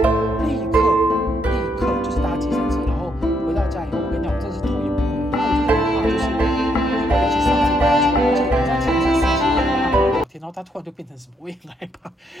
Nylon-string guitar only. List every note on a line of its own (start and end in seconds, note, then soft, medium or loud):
0.04 0.72 A2 soft
0.39 0.95 A3 soft
0.39 0.95 C4 soft
0.39 0.96 E4 soft
0.74 1.43 E2 medium
1.10 1.38 A3 soft
1.10 1.38 C4 soft
1.10 1.38 E4 soft
1.45 2.13 G2 medium
1.81 2.37 G3 soft
1.81 2.37 B3 soft
1.81 2.37 F4 medium
2.16 2.84 D3 medium
2.51 2.79 G3 soft
2.51 2.79 B3 soft
2.51 2.79 F4 medium
2.87 3.55 C3 soft
3.21 3.78 G3 soft
3.21 3.78 C4 soft
3.21 3.78 E4 medium
3.57 4.25 G2 medium
3.92 4.20 G3 soft
3.92 4.20 C4 soft
3.92 4.21 E4 soft
4.28 4.96 G2 medium
4.63 5.19 G3 soft
4.63 5.20 B3 soft
4.63 5.20 D4 soft
4.98 5.67 D3 medium
5.32 5.61 G3 soft
5.32 5.61 B3 soft
5.32 5.61 D4 soft
5.68 6.37 A2 soft
6.03 6.60 A3 soft
6.03 6.60 C4 soft
6.03 6.61 E4 soft
6.40 7.08 E2 medium
6.74 7.03 A3 soft
6.74 7.03 C4 soft
6.74 7.03 E4 soft
7.11 7.79 G2 medium
7.45 8.02 F3 soft
7.45 8.02 G3 soft
7.45 8.03 B3 soft
7.81 8.50 D3 medium
8.16 8.45 F3 soft
8.16 8.45 G3 soft
8.16 8.45 B3 soft
8.52 9.21 C3 medium
8.87 9.44 G3 soft
8.87 9.44 C4 soft
8.87 9.44 E4 soft
9.22 9.91 G2 medium
9.57 9.86 G3 soft
9.57 9.86 C4 soft
9.57 9.86 E4 soft
9.93 10.24 G2 soft